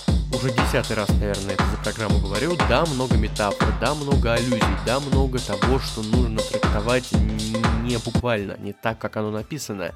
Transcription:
0.08 kick loud
0.08 closed hi-hat medium
0.08 tambourine medium
0.33 cross-stick medium
0.33 closed hi-hat medium
0.33 open hi-hat loud
0.33 tambourine loud
0.48 cross-stick medium
0.48 closed hi-hat medium
0.48 tambourine soft
0.58 kick loud
0.58 snare loud
0.58 clap loud
0.58 closed hi-hat medium
0.58 tambourine medium
0.73 tambourine soft
0.84 closed hi-hat medium
0.84 open hi-hat loud
0.84 tambourine loud
0.99 snare soft
0.99 closed hi-hat medium
0.99 tambourine soft
1.09 kick loud
1.09 closed hi-hat medium
1.09 tambourine medium
1.34 snare medium
1.34 closed hi-hat medium
1.34 open hi-hat loud
1.34 tambourine medium
1.42 closed hi-hat medium
1.49 cross-stick medium
1.49 closed hi-hat soft
1.49 tambourine soft
1.59 kick loud
1.59 snare loud
1.59 clap loud
1.59 closed hi-hat medium
1.59 open hi-hat medium
1.59 tambourine medium
1.74 closed hi-hat soft
1.84 closed hi-hat medium
1.84 open hi-hat loud
1.84 tambourine loud
2.00 closed hi-hat medium
2.00 tambourine soft
2.10 kick loud
2.10 closed hi-hat medium
2.10 tambourine medium
2.25 tambourine soft
2.35 cross-stick medium
2.35 closed hi-hat medium
2.35 open hi-hat loud
2.35 tambourine medium
2.50 cross-stick medium
2.50 closed hi-hat medium
2.50 tambourine soft
2.60 kick loud
2.60 snare loud
2.60 clap loud
2.60 closed hi-hat medium
2.60 open hi-hat medium
2.60 tambourine medium
2.76 tambourine soft
2.85 closed hi-hat medium
2.85 open hi-hat loud
2.85 tambourine loud
3.01 open hi-hat medium
3.01 tambourine soft
3.11 kick loud
3.11 closed hi-hat medium
3.11 tambourine medium
3.26 snare medium
3.36 closed hi-hat medium
3.36 open hi-hat loud
3.36 tambourine medium
3.43 closed hi-hat medium
3.51 cross-stick medium
3.51 closed hi-hat soft
3.51 tambourine soft
3.61 kick loud
3.61 snare loud
3.61 clap loud
3.61 closed hi-hat medium
3.61 tambourine medium
3.85 closed hi-hat medium
3.85 open hi-hat loud
3.85 tambourine loud
4.01 closed hi-hat medium
4.01 tambourine soft
4.11 kick loud
4.11 closed hi-hat medium
4.11 tambourine medium
4.37 cross-stick medium
4.37 closed hi-hat medium
4.37 open hi-hat loud
4.37 tambourine loud
4.52 cross-stick medium
4.52 closed hi-hat medium
4.52 tambourine soft
4.61 kick loud
4.61 snare loud
4.61 clap loud
4.61 closed hi-hat medium
4.61 tambourine medium
4.77 tambourine soft
4.87 closed hi-hat medium
4.87 open hi-hat loud
4.87 tambourine loud
5.02 snare soft
5.02 closed hi-hat medium
5.02 tambourine soft
5.12 kick loud
5.12 closed hi-hat medium
5.12 tambourine medium
5.38 snare medium
5.38 closed hi-hat medium
5.38 open hi-hat loud
5.38 tambourine medium
5.45 closed hi-hat medium
5.53 cross-stick medium
5.53 closed hi-hat soft
5.53 tambourine soft
5.62 kick loud
5.62 snare loud
5.62 clap loud
5.62 closed hi-hat medium
5.62 open hi-hat medium
5.62 tambourine medium
5.78 closed hi-hat soft
5.88 closed hi-hat medium
5.88 open hi-hat loud
5.88 tambourine loud
6.03 closed hi-hat medium
6.03 tambourine soft
6.13 kick loud
6.13 closed hi-hat medium
6.13 tambourine medium
6.38 cross-stick medium
6.38 closed hi-hat medium
6.38 open hi-hat loud
6.38 tambourine loud
6.54 cross-stick medium
6.54 closed hi-hat medium
6.54 tambourine soft
6.64 kick loud
6.64 snare loud
6.64 clap loud
6.64 closed hi-hat medium
6.64 open hi-hat medium
6.64 tambourine soft
6.79 tambourine soft
6.89 closed hi-hat medium
6.89 open hi-hat loud
6.89 tambourine medium
7.03 open hi-hat medium
7.03 tambourine soft
7.13 kick loud
7.13 closed hi-hat medium
7.13 tambourine medium
7.29 snare medium
7.39 closed hi-hat medium
7.39 open hi-hat loud
7.39 tambourine medium
7.47 closed hi-hat medium
7.54 cross-stick medium
7.54 closed hi-hat medium
7.54 tambourine soft
7.64 kick loud
7.64 snare loud
7.64 clap loud
7.64 closed hi-hat medium
7.64 tambourine soft
7.90 closed hi-hat medium
7.90 open hi-hat loud
7.90 tambourine medium
8.05 closed hi-hat medium
8.05 tambourine soft
8.15 kick loud
8.15 closed hi-hat medium
8.15 tambourine soft

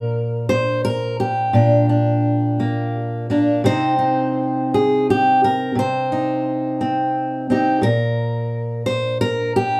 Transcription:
0.00 1.49 A#2 medium
0.00 0.49 A#4 medium
0.49 0.84 C5 medium
0.85 1.19 A#4 loud
1.20 2.94 G4 medium
1.53 3.61 A#2 medium
1.53 1.88 D4 soft
1.89 3.30 D4 soft
2.60 3.29 A#3 soft
3.30 3.65 A#3 soft
3.30 3.65 D4 soft
3.30 3.62 A#4 soft
3.64 5.74 C3 medium
3.64 5.73 C4 soft
3.64 3.98 D#4 soft
3.64 4.72 C5 loud
3.99 5.71 D#4 soft
4.74 5.08 G#4 medium
5.10 5.44 G4 medium
5.44 5.78 A#4 medium
5.75 7.83 C3 medium
5.75 7.16 C5 medium
6.12 7.50 D#4 soft
6.81 7.49 C4 soft
7.50 7.80 C4 soft
7.50 7.80 D#4 soft
7.50 7.83 G4 soft
7.82 9.79 A#2 medium
7.82 8.86 A#4 medium
8.86 9.21 C5 medium
9.21 9.56 A#4 loud
9.56 9.79 G4 medium

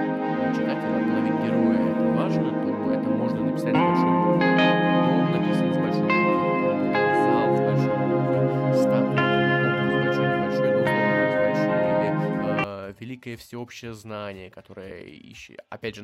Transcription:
0.00 2.40 E3 medium
0.00 9.26 G#3 medium
0.00 3.76 A#3 medium
0.00 12.64 C4 medium
0.00 9.26 D#4 medium
0.00 9.18 A#4 medium
0.00 12.64 C5 medium
0.00 3.77 G5 medium
0.00 9.18 A#5 medium
2.41 5.79 D#3 medium
2.47 12.56 G#3 medium
2.83 10.52 F4 medium
3.75 6.78 F3 medium
4.41 6.27 G#4 medium
4.59 7.62 D#5 medium
5.79 9.17 C#3 medium
6.10 7.12 C5 medium
6.95 9.98 G#4 medium
9.16 12.55 D#3 medium
9.16 10.40 F4 loud
10.12 12.64 G5 medium
10.87 12.09 D#4 medium
11.69 12.64 F3 medium
12.54 12.64 E3 medium
12.59 12.64 G4 medium

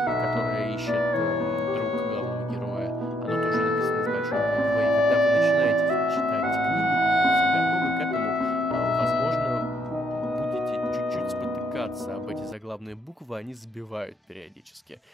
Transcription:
0.06 2.17 B1 medium
0.06 0.70 E5 medium
0.35 0.77 B3 medium
0.61 1.03 E4 medium
0.87 1.30 B3 medium
0.87 1.15 D5 medium
1.14 1.56 E3 soft
1.14 2.75 C#5 medium
1.40 1.83 B3 medium
1.67 2.10 G4 medium
1.93 2.37 B3 medium
2.21 2.64 B2 medium
2.49 2.91 B3 soft
2.75 3.17 E4 medium
3.01 3.43 B3 medium
3.28 3.69 E3 medium
3.28 4.08 A4 medium
3.54 3.95 B3 medium
3.80 4.21 G4 medium
4.06 4.32 B3 medium
4.06 4.33 B4 medium
4.32 6.40 A1 medium
4.32 5.91 D5 loud
4.58 5.00 C4 medium
4.84 5.26 E4 medium
5.09 5.52 C4 soft
5.36 5.79 E3 soft
5.63 6.06 C4 medium
5.90 6.33 F#4 medium
5.90 6.44 E5 medium
6.17 6.60 C4 medium
6.43 8.68 A1 medium
6.43 8.12 F#5 loud
6.70 7.15 E3 soft
6.96 7.42 E4 medium
7.24 7.71 C4 medium
7.53 8.00 E3 medium
7.82 8.29 C4 medium
8.10 8.59 F#4 soft
8.10 8.71 E5 medium
8.40 8.71 C4 medium
8.70 11.10 B1 medium
8.70 9.61 E5 loud
9.01 9.50 B3 medium
9.32 9.81 D#4 medium
9.62 10.11 B3 soft
9.91 10.41 D#3 soft
9.91 12.26 D#5 medium
10.22 10.72 B3 soft
10.53 11.02 F#4 medium
10.83 11.31 B3 soft
11.13 11.60 F#2 soft
11.44 11.90 B3 soft
11.73 12.19 D#4 medium
12.00 12.47 B3 soft
12.29 12.52 D#3 soft

